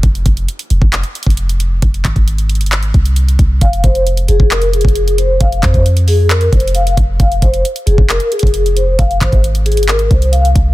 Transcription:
0.03 808-style bass F1, kick, closed hi-hat
0.15 closed hi-hat
0.26 808-style bass F1, kick, closed hi-hat
0.37 closed hi-hat
0.48 closed hi-hat
0.59 closed hi-hat
0.70 808-style bass F1, closed hi-hat
0.82 808-style bass F1, kick
0.93 clap, closed hi-hat
1.03 closed hi-hat
1.15 closed hi-hat
1.23 808-style bass F1, kick, closed hi-hat
1.30 closed hi-hat
1.37 closed hi-hat
1.49 closed hi-hat
1.60 closed hi-hat
1.82 808-style bass F1, kick, closed hi-hat
1.94 closed hi-hat
2.05 808-style bass G#1, kick, clap, closed hi-hat
2.16 kick, closed hi-hat
2.28 closed hi-hat
2.38 closed hi-hat
2.49 closed hi-hat, open hi-hat
2.55 closed hi-hat
2.61 808-style bass G1, closed hi-hat
2.66 closed hi-hat
2.72 clap
2.78 808-style bass G#1
2.83 closed hi-hat
2.94 808-style bass C2, kick, closed hi-hat
3.06 closed hi-hat
3.16 closed hi-hat
3.28 closed hi-hat
3.39 808-style bass C2, kick, closed hi-hat
3.61 808-style bass F1, vibraphone F5, kick, closed hi-hat
3.73 closed hi-hat
3.84 808-style bass F1, vibraphone C5, kick, closed hi-hat
3.95 closed hi-hat
4.07 closed hi-hat
4.17 closed hi-hat
4.28 808-style bass F1, vibraphone G#4, closed hi-hat
4.40 808-style bass F1, kick
4.51 vibraphone A#4, clap, closed hi-hat
4.62 closed hi-hat
4.73 vibraphone G#4, closed hi-hat
4.81 808-style bass F1, kick, closed hi-hat
4.88 closed hi-hat
4.96 closed hi-hat
5.08 closed hi-hat
5.18 vibraphone C5, closed hi-hat
5.40 808-style bass F1, vibraphone F5, kick, closed hi-hat
5.52 closed hi-hat
5.63 808-style bass F2, vibraphone C5, kick, clap, closed hi-hat
5.74 kick, closed hi-hat
5.86 closed hi-hat
5.97 closed hi-hat
6.08 vibraphone G#4, open hi-hat
6.30 vibraphone A#4, clap, closed hi-hat
6.41 closed hi-hat
6.53 808-style bass F1, vibraphone C5, kick, closed hi-hat
6.60 closed hi-hat
6.68 closed hi-hat
6.75 vibraphone F5, closed hi-hat
6.87 closed hi-hat
6.97 808-style bass F1, kick, closed hi-hat
7.20 808-style bass F1, vibraphone F5, kick, closed hi-hat
7.32 closed hi-hat
7.42 808-style bass F1, vibraphone C5, kick, closed hi-hat
7.54 closed hi-hat
7.65 closed hi-hat
7.76 closed hi-hat
7.86 808-style bass F1, vibraphone G#4, closed hi-hat
7.98 808-style bass F1, kick
8.09 vibraphone A#4, clap, closed hi-hat
8.20 closed hi-hat
8.32 vibraphone G#4, closed hi-hat
8.39 808-style bass F1, kick, closed hi-hat
8.47 closed hi-hat
8.54 closed hi-hat
8.66 closed hi-hat
8.77 vibraphone C5, closed hi-hat
8.99 808-style bass F1, vibraphone F5, kick, closed hi-hat
9.11 closed hi-hat
9.21 808-style bass G#1, vibraphone C5, kick, clap, closed hi-hat
9.32 kick, closed hi-hat
9.44 closed hi-hat
9.55 closed hi-hat
9.66 vibraphone G#4, closed hi-hat, open hi-hat
9.72 closed hi-hat
9.77 808-style bass G1, closed hi-hat
9.83 closed hi-hat
9.88 vibraphone A#4, clap, closed hi-hat
9.94 808-style bass G#1
9.99 closed hi-hat
10.11 808-style bass C2, vibraphone C5, kick, closed hi-hat
10.22 closed hi-hat
10.32 vibraphone F5, closed hi-hat
10.45 closed hi-hat
10.56 808-style bass C2, kick, closed hi-hat

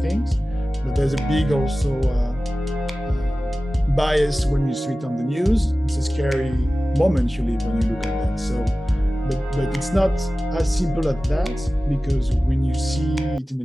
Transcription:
Already playing: 808-style bass C#2, analog synth pad C#3 C#4 D#4 C5 F5
0.10 closed hi-hat
0.31 808-style bass G#1, analog synth pad G#3 A#4 C#5 F#5, kick, closed hi-hat
0.74 closed hi-hat
0.96 808-style bass G#1, kick, closed hi-hat
1.17 finger snap, closed hi-hat
1.38 808-style bass G#1, kick
1.81 808-style bass G#1, kick, closed hi-hat
2.03 808-style bass F1, analog synth pad F3 G#4 C5 F5, kick, closed hi-hat
2.46 closed hi-hat
2.67 closed hi-hat
2.89 finger snap, closed hi-hat
3.10 808-style bass F1, kick
3.53 closed hi-hat
3.74 808-style bass D#1, analog synth pad D#3 D#4 F#4 C#5, kick, closed hi-hat
4.17 closed hi-hat
4.39 808-style bass D#1, kick, closed hi-hat
5.46 808-style bass C#2, analog synth pad C#3 C#4 C5, kick, closed hi-hat
5.89 closed hi-hat
6.10 closed hi-hat
6.31 finger snap, closed hi-hat
6.53 808-style bass C#2, kick
6.96 closed hi-hat
7.17 808-style bass G#1, analog synth pad G#3 D#4 A#4 C#5 F#5, kick, closed hi-hat
7.60 closed hi-hat
7.81 808-style bass G#1, kick, closed hi-hat
8.03 finger snap, closed hi-hat
8.24 808-style bass G#1, kick
8.67 808-style bass G#1, kick, closed hi-hat
8.89 808-style bass F1, analog synth pad F3 G#4 C5 F5, kick, closed hi-hat
9.31 closed hi-hat
9.53 closed hi-hat
9.74 finger snap, closed hi-hat
9.96 808-style bass F1, kick
10.38 closed hi-hat
10.60 808-style bass D#1, analog synth pad D#3 F#4 C#5, kick, closed hi-hat
11.03 closed hi-hat
11.24 808-style bass D#1, kick, closed hi-hat
11.46 finger snap, closed hi-hat
11.56 808-style bass F1
11.67 808-style bass D#1, kick
11.99 808-style bass F#1
12.10 808-style bass D#1, kick, closed hi-hat
12.31 808-style bass C#2, analog synth pad C#3 C#4 C5 F5, kick, closed hi-hat
12.74 closed hi-hat
12.96 closed hi-hat
13.17 finger snap, closed hi-hat

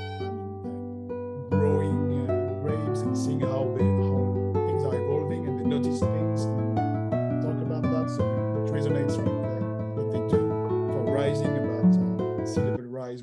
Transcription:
Already playing: nylon-string guitar G2 A4, violin G5
0.20 nylon-string guitar G4
0.64 nylon-string guitar B3
1.09 nylon-string guitar B4
1.51 nylon-string guitar G2 B4
1.71 nylon-string guitar G4
1.91 nylon-string guitar B3
2.10 nylon-string guitar G4
2.29 nylon-string guitar F#4 E5
2.48 nylon-string guitar G4
2.68 nylon-string guitar A2 D5
2.86 nylon-string guitar F#4
3.05 nylon-string guitar C4
3.24 nylon-string guitar F#4
3.42 nylon-string guitar E4 C5
3.61 nylon-string guitar F#4
3.79 nylon-string guitar G2 B4
3.98 nylon-string guitar G4
4.16 nylon-string guitar B3
4.35 nylon-string guitar G4
4.55 nylon-string guitar F#4 A4
4.73 nylon-string guitar G4
4.92 nylon-string guitar F#4 B4
5.11 nylon-string guitar G4
5.29 nylon-string guitar B3
5.47 nylon-string guitar G4
5.65 nylon-string guitar B3
5.84 nylon-string guitar G4
6.02 nylon-string guitar A2 C5
6.21 nylon-string guitar E4
6.39 nylon-string guitar A4
6.58 nylon-string guitar E4
6.76 nylon-string guitar D4 F#5
6.94 nylon-string guitar E4
7.11 nylon-string guitar B2 E5
7.30 nylon-string guitar D4
7.48 nylon-string guitar G#4
7.65 nylon-string guitar D4
7.83 nylon-string guitar C4 D5
8.02 nylon-string guitar D4
8.19 nylon-string guitar A2 C5
8.37 nylon-string guitar E4
8.55 nylon-string guitar A4
8.72 nylon-string guitar E4
8.89 nylon-string guitar D4 B4
9.08 nylon-string guitar E4
9.18 nylon-string guitar D5
9.26 nylon-string guitar D4 C5
9.43 nylon-string guitar E4
9.61 nylon-string guitar A3
9.79 nylon-string guitar E4
9.97 nylon-string guitar A4
10.14 nylon-string guitar E4
10.32 nylon-string guitar A2 A4
10.50 nylon-string guitar E4
10.69 nylon-string guitar F#4
10.88 nylon-string guitar E4
11.07 nylon-string guitar D4 E5
11.26 nylon-string guitar E4
11.44 nylon-string guitar D4 D5
11.64 nylon-string guitar E4
11.83 nylon-string guitar F#3
12.01 nylon-string guitar E4
12.19 nylon-string guitar F#4 C5
12.38 nylon-string guitar E4
12.56 nylon-string guitar A2 B4

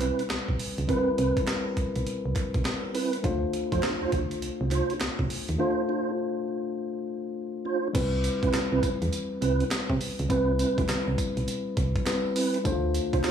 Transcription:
Already playing: fm bass B1, tine electric piano G3 C4 E4 B4
0.00 tonewheel organ C4 E4 B4, clap, closed hi-hat
0.19 closed hi-hat
0.30 fm bass B1, snare, clap, closed hi-hat
0.48 fm bass B1, kick
0.59 open hi-hat
0.78 fm bass C#2, closed hi-hat
0.88 tine electric piano G3 C4 E4 A#4, tonewheel organ C4 E4 B4, kick, closed hi-hat
0.97 tine electric piano B4
1.18 fm bass C2, tonewheel organ C4 E4 B4, closed hi-hat
1.37 kick, closed hi-hat
1.47 snare, clap, closed hi-hat
1.77 fm bass B1, kick, closed hi-hat
1.96 fm bass B1, closed hi-hat
2.07 closed hi-hat
2.26 fm bass C2
2.36 kick, clap, closed hi-hat
2.54 fm bass B1, kick, closed hi-hat
2.65 snare, clap, closed hi-hat
2.94 tonewheel organ C4 E4 B4, open hi-hat
3.13 closed hi-hat
3.23 fm bass D2, tine electric piano A3 D4 F4 C5, kick, closed hi-hat
3.53 closed hi-hat
3.72 fm bass F2, tonewheel organ D4 F4 C5, kick, closed hi-hat
3.83 snare, clap, closed hi-hat
4.01 fm bass D2, tonewheel organ D4 F4 C5
4.12 fm bass D2, kick, closed hi-hat
4.31 closed hi-hat
4.42 fm bass C2, closed hi-hat
4.61 fm bass C2
4.71 tonewheel organ D4 F4 C5, clap, closed hi-hat
4.90 closed hi-hat
5.00 fm bass C2, snare, clap, closed hi-hat
5.19 fm bass C2, kick
5.30 open hi-hat
5.49 fm bass D#2, closed hi-hat
5.58 tine electric piano A3 D4 F4 C5, tonewheel organ D4 F4 C5
5.89 tonewheel organ D4 F4 C5
7.65 tonewheel organ D4 F4 C5
7.93 fm bass C2, tine electric piano G3 C4 E4 B4, kick, closed hi-hat, crash, tambourine
8.24 closed hi-hat, tambourine
8.43 fm bass B1, tonewheel organ C4 E4 B4, kick, closed hi-hat
8.53 fm bass C2, snare, clap, closed hi-hat, tambourine
8.72 fm bass C2, tonewheel organ C4 E4 B4
8.83 kick, closed hi-hat, tambourine
9.02 fm bass E2, closed hi-hat
9.13 closed hi-hat, tambourine
9.41 fm bass C2, tonewheel organ C4 E4 B4, closed hi-hat
9.60 closed hi-hat
9.71 snare, clap, closed hi-hat, tambourine
9.90 fm bass C3, kick
10.01 open hi-hat, tambourine
10.19 fm bass C#2, closed hi-hat
10.29 fm bass C2, tine electric piano G3 C4 E4 B4, tonewheel organ C4 E4 B4, kick, closed hi-hat, tambourine
10.59 tonewheel organ C4 E4 B4, closed hi-hat, tambourine
10.78 fm bass D2, kick, closed hi-hat
10.89 fm bass C2, snare, clap, closed hi-hat, tambourine
11.08 fm bass C2
11.18 kick, closed hi-hat, tambourine
11.37 fm bass B1, closed hi-hat
11.48 closed hi-hat, tambourine
11.77 fm bass C2, kick, closed hi-hat
11.96 kick, closed hi-hat
12.06 tine electric piano G3 C4 E4 B4, snare, clap, closed hi-hat, tambourine
12.36 tonewheel organ C4 E4 B4, open hi-hat, tambourine
12.54 closed hi-hat
12.64 fm bass D2, tine electric piano A3 D4 E4 C5, kick, closed hi-hat, tambourine
12.72 tine electric piano F4
12.94 closed hi-hat, tambourine
13.13 fm bass C2, tonewheel organ D4 F4 C5, kick, closed hi-hat
13.24 fm bass D2, snare, clap, closed hi-hat, tambourine

